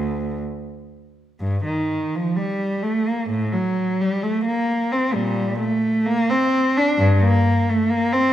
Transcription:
Already playing: D2
1.40 G2
1.65 D#3
2.15 F3
2.36 G3
2.83 A3
3.07 A#3
3.29 A2
3.52 F#3
4.01 G3
4.22 A3
4.45 A#3
4.92 C4
5.14 A#2 G3
5.59 A3
6.05 A#3
6.30 C4
6.77 D4
6.98 G2
7.22 A#3
7.69 A3
7.90 A#3
8.12 C4

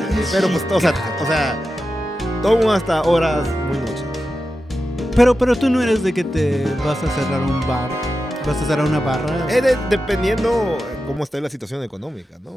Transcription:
0.00 D#4 A#4 C#5 G5
0.10 D#2 C#3 D#3 G3 A#3 C#4 G4 C#5 D#5 A#5, kick, crash
0.38 C#3 G3 A#3 G4 C#5 D#5 A#5, muted upright bass stroke, snare, ride
0.51 F2 D#3 A#3 C#4 G4, hi-hat pedal
0.67 snare
0.81 G3 C4 C#4 D#4 G#4 A#4 C#5 F5 C6, snare, ride
0.94 G2 C#3 D#3 G3 A#3 C#4 G4 C#5 D#5 A#5, kick, ride
1.23 C#3 G3 A#3 G4 C#5 D#5 A#5
1.35 D#2 D#3 G3 A#3 C#4 D#4 G4 A#4, kick, hi-hat pedal, ride
1.64 G3 A#3 C#4 D#4 G4 A#4 D#5, ride
1.77 C2 G#2 C3 D#3 F#3 G#3 C4 D#4 F#4 C5 D#5 G#5, kick, ride
2.07 muted upright bass stroke
2.18 A#1 G#2 F#3 C4 D#4 F#4, kick, hi-hat pedal, ride
2.24 D#4 G#4 C5 F#5
2.47 F#3 D#4 G#4 C5, ride
2.61 G#1 G#2 F#3 C4 C#4 D#4 F#4, kick, ride
2.65 F#4 A#4 F5
3.01 C2 G#2 C4 D#4 F#4 F5, kick, hi-hat pedal, ride
3.05 F#3 C4 D#4 G#4 C5 F#5
3.31 G3 A#3 C#4 D#4 A#4
3.43 D#2 D#3 G3 A#3 C#4 D#4 F4 A#4, kick, ride
3.47 G4 F5
3.72 G3 A#3 C#4 D#4 G4 A#4 D#5, snare
3.86 C#2 D#3 A#3 C#4 G4, kick, hi-hat pedal, ride
4.13 G3 C#4 D#4 A#4, ride
4.28 D#2 D#3 A#3 C#4 G4, kick
4.70 C2 D#3 A#3 C#4 G4, kick, hi-hat pedal, ride
4.98 G#3 A#3 C#4 F4 A#4, snare, ride
5.11 A#1 A#2 G#3 C#4 F4 A#4, kick, ride
5.53 F2 A#2 G#3 C#4 F4, kick, hi-hat pedal, ride
5.81 G3 A#3 C#4 D#4 A#4, ride
5.95 D#2 D#3 A#3 C#4 G4, kick, ride
6.23 G3 A#3 C#4 D#4 A#4
6.36 G2 D#3 A#3 C#4 G4, hi-hat pedal
6.51 snare
6.63 A#3 C#4 D#4 G4 A#4 C#5 G5, snare
6.77 G#2 D#3 F#3 C4 G#4 D#5 F#5 C6, kick, crash
6.81 C4 D#4
7.05 D#3 F#3 C4 G#4 D#5 F#5 C6, kick, crash
7.20 F#2 G#2 F#3 C4 D#4, hi-hat pedal
7.45 C#4 A#4 D#5 F#5 C#6, kick, ride
7.60 D#2 G#2 D#3 F#3 C4 G#4 D#5 F#5 C6, kick, ride
7.64 D#4
7.87 D#3 F#3 C4 D#4 G#4 D#5 F#5 C6, muted upright bass stroke
8.03 C2 G#2 F#3 C4 D#4, kick, hi-hat pedal, ride
8.29 F#3 C4 D#4 F#4 G#4 D#5, muted upright bass stroke, ride
8.42 A1 A2 C3 D#3 F#3 G#3 A3 C4 D#4 F#4 C5 D#5 G#5, kick, ride
8.46 D#4
8.72 F#3 C4 D#4 A4, muted upright bass stroke
8.81 A2 C4 D#4 F#4 A4 C5 F#5
8.86 G#1 F#3 C4 D#4, kick, hi-hat pedal, ride
9.13 F#3 C4 D#4 B4, snare, ride
9.25 C2 A2 F#3 C4 D#4 F4 A4 C5 F5, kick, ride
9.55 snare
9.67 A1 A2 F#3 C4 D#4 F#4 A4 C5 F#5, kick, hi-hat pedal, ride
10.09 A#1 D#3 A#3 C#4 F4 G4 A#4 F5, kick, ride
10.37 G3 A#3 C#4 D#4 G4 A#4 D#5, snare, ride
10.50 C2 D#3 A#3 C#4 G4, hi-hat pedal
10.78 muted upright bass stroke, ride
10.92 C#2 D#3 A#3 C#4 G4, kick

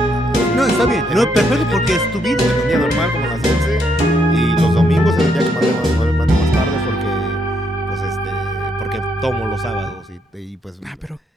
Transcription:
Already playing: B1 G#4
0.34 A1 F4, kick, snare, hi-hat pedal, ride
0.68 G#3 C4 F#4 A#4, ride
0.85 G#1 G#4, kick
1.21 C5
1.36 A#1 G#4, kick, snare, hi-hat pedal, ride
1.71 A#4
1.86 A1 C5, kick, ride
2.24 B4
2.38 B1, kick, snare, hi-hat pedal, ride
2.72 B1 G#3 C4 D4 A4
2.86 A#1 A#4
2.90 C5, kick, ride
3.16 G#4
3.24 A#4
3.43 D2 C5, kick, snare, hi-hat pedal, ride
3.80 A#4, ride
3.98 E2 E3 D4 F4 G#4, kick, ride
4.37 G#4
4.57 F2, hi-hat pedal, mid tom
4.76 mid tom
4.97 A4, mid tom
5.18 G#2 A#4, snare
5.39 snare
5.61 snare
5.83 D#2, snare, hi-hat pedal
6.29 G3 B3 F4 A4, kick, crash
6.52 G1 G3 B3 F4 G4 A4, kick, crash

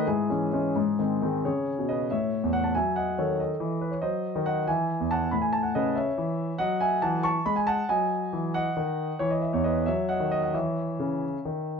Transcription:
0.07 G#2 E4 G#4
0.29 E3 G#3 C#4
0.53 E3 G#3 C#4
0.76 G#2
0.99 D#3 G#3 C4
1.22 D#3 G#3 C4
1.45 C#3 G#4 C#5
1.79 B2
1.89 B4 D#5
2.11 A2 C#5 E5
2.43 E2
2.53 F#5
2.64 A5
2.75 F#3 E5 G#5
2.96 D#5 F#5
3.18 D#3 A4 C#5
3.40 A4 D#5
3.60 E3
3.81 B4
3.91 C#5
4.02 F#3 C5 D#5
4.36 D#3
4.46 D#5 F#5
4.67 E3 E5 G#5
5.00 E2
5.11 F#5 A5
5.31 A2 B5
5.41 G#5
5.53 A5
5.63 F#5
5.75 C#3 B4 D#5
5.95 C#5 E5
6.18 E3
6.58 F#3 D#5 F#5
6.80 E5 G#5
7.02 E3 F#5 A5
7.23 A5 C#6
7.46 G#3 B5
7.56 G#5
7.67 F#5 A5
7.89 F#3 D#5 G#5
8.33 E3
8.54 D#5 F#5
8.77 D#3
9.19 E3 C#5
9.30 D#5
9.41 E5
9.53 E2 C#5
9.64 B4 D#5
9.86 F#3 C#5 E5
10.09 D#5 F#5
10.20 D#3
10.31 D#5
10.43 F#5
10.54 E3 C#5 E5
10.99 C#3
11.45 D#3

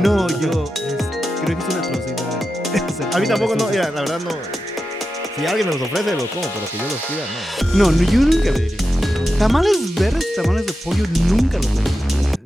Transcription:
Already playing: A#4 D#5 F5 G#5
0.05 F3 F4 G#4, kick, riser, shaker
0.18 F4, shaker
0.29 open hi-hat, shaker
0.42 shaker
0.52 kick, shaker
0.66 shaker
0.76 G#4, open hi-hat, shaker
0.89 G#4, shaker
0.99 C4 D#4 F4 G#4, kick, shaker
1.12 A#4, shaker
1.23 C4 D#4 F4 G#4, open hi-hat, shaker
1.36 shaker
1.47 kick, shaker
1.60 C4 D#4 F4 G#4, shaker
1.70 C4 D#4 F4 G#4, open hi-hat, shaker
1.83 C5, shaker
1.94 C5, kick, shaker
2.07 shaker
2.17 C4 D#4 F4 A#4, open hi-hat, shaker
2.31 shaker
2.41 C5, kick, shaker
2.55 shaker
2.65 C4 D#4 F4 G#4, open hi-hat, shaker
2.78 shaker
2.88 kick, shaker
3.01 C4 D#4 F4 G#4, shaker
3.12 open hi-hat, shaker
3.25 C5, shaker
3.36 C5, kick, shaker
3.49 shaker
3.59 open hi-hat, shaker
3.73 shaker
3.83 A#3 F4 G#4 C#5, kick, shaker
3.96 shaker
4.06 kick, open hi-hat, shaker
4.20 shaker
4.30 kick, shaker
4.43 shaker
4.54 kick, open hi-hat, shaker
4.67 shaker
4.77 A#3 C#4 F4 G#4, kick, shaker
4.91 shaker
5.01 A#3 C#4 F4 G#4, kick, open hi-hat, shaker
5.14 shaker
5.25 kick, shaker
5.38 A#3 C#4 F4 G#4, shaker
5.48 A#3 F4 G#4, kick, open hi-hat, shaker
5.62 shaker
5.72 kick, shaker
5.85 kick, shaker
5.95 A#3 C#4 F4 A#4, kick, open hi-hat, shaker
6.08 kick, shaker
6.19 kick, shaker
6.32 kick, shaker
6.43 A#3 C#4 F4 G#4, kick, open hi-hat, shaker
6.56 kick, shaker
6.66 kick, reverse cymbal, shaker
6.79 A#3 C#4 F4 G#4, kick, shaker
6.90 kick, open hi-hat, shaker
7.03 A#3 C#4 F4 G#4, kick, shaker
7.61 F1 D#4 F4 G#4, kick, crash, sub drop, shaker
7.74 F4, shaker
7.84 F#1, open hi-hat, ride, shaker
7.98 shaker
8.08 D#1, kick, snare, shaker
8.21 shaker
8.32 G#4, open hi-hat, ride, shaker
8.45 G#4, shaker
8.55 kick, shaker
8.69 shaker
8.79 F1, finger snap, open hi-hat, ride, shaker
8.92 shaker
9.03 F2 G#4, kick, snare, shaker
9.16 G#4, finger snap, shaker
9.26 F1, open hi-hat, ride, shaker
9.40 shaker
9.50 F4, kick, shaker
9.63 F4, shaker
9.74 open hi-hat, ride, shaker
9.87 shaker
9.97 kick, snare, shaker
10.10 F1, shaker
10.21 A#4, open hi-hat, ride, shaker
10.34 shaker
10.44 kick, shaker
10.58 shaker
10.68 finger snap, open hi-hat, ride, shaker
10.81 shaker
10.91 kick, snare, shaker
11.05 finger snap, shaker
11.15 F1, open hi-hat, ride, shaker
11.28 shaker
11.39 F#1, kick, shaker
11.52 shaker
11.62 G#1, open hi-hat, ride, shaker
11.76 shaker
11.86 C#2, kick, snare, shaker
11.99 shaker
12.10 open hi-hat, ride, shaker
12.23 shaker

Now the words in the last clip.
no, yo es, creo que es una atrocidad. hacer A mí tampoco, no. dulces. Mira, la verdad, no. Si alguien me los ofrece, los como, pero que yo los pida, no. No, No, no, yo nunca me diría. No. Tamales verdes o tamales de pollo nunca los ordenaría.